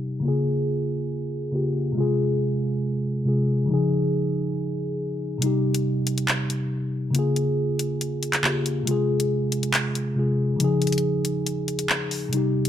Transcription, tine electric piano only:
0.00 0.19 C3 medium
0.00 0.20 G3 medium
0.00 0.21 D#4 medium
0.00 0.23 G4 medium
0.20 1.49 C#3 medium
0.20 1.50 A#3 medium
0.25 1.52 F4 medium
0.25 1.53 G#4 medium
1.52 1.96 C#3 medium
1.52 1.96 A#3 medium
1.52 1.96 F4 medium
1.56 1.98 G4 medium
1.92 3.21 C3 medium
1.92 3.23 G#3 medium
1.98 3.24 F4 medium
1.98 3.26 G#4 medium
3.25 3.69 C3 medium
3.25 3.69 G#3 medium
3.25 3.70 F4 medium
3.29 3.71 G#4 medium
3.65 5.36 C#3 medium
3.65 5.38 F3 medium
3.71 5.39 D#4 medium
3.71 5.41 G#4 medium
5.38 7.09 C3 medium
5.38 7.11 G3 medium
5.43 7.12 D#4 medium
5.43 7.13 G4 medium
7.11 8.39 C#3 medium
7.11 8.41 A#3 medium
7.16 8.42 F4 medium
7.16 8.44 G#4 medium
8.42 8.86 C#3 medium
8.42 8.87 A#3 medium
8.42 8.87 F4 medium
8.46 8.88 G4 medium
8.83 10.12 C3 medium
8.83 10.13 G#3 medium
8.88 10.15 F4 medium
8.88 10.16 G#4 medium
10.15 10.59 C3 medium
10.15 10.60 G#3 medium
10.15 10.61 F4 medium
10.19 10.61 G#4 medium
10.56 12.27 C#3 medium
10.56 12.29 F3 medium
10.61 12.30 D#4 medium
10.61 12.31 G#4 medium
12.29 12.69 C3 medium
12.29 12.69 G3 medium
12.34 12.69 D#4 medium
12.34 12.69 G4 medium

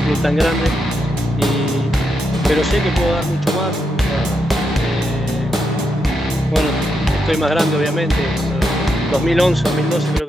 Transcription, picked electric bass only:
0.00 0.31 C2 medium
0.41 0.61 C2 loud
0.66 1.50 A#1 medium
1.94 2.36 C2 medium
2.45 2.66 C2 medium
2.71 2.92 C2 medium
2.97 3.17 G1 loud
3.99 4.41 C2 medium
4.51 4.72 C2 medium
4.76 5.60 A#1 medium
6.05 6.47 C2 medium
6.56 6.83 C2 medium
6.83 7.03 A1 medium
7.07 7.29 G1 loud
8.11 8.52 C2 medium
8.62 8.83 C2 loud
8.88 9.71 A#1 medium
10.17 10.21 C2 medium

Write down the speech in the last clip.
club tan grande. Y, pero sé que puedo dar mucho más. Eh, bueno, estoy más grande, obviamente. Cuando en 2011, 2012 creo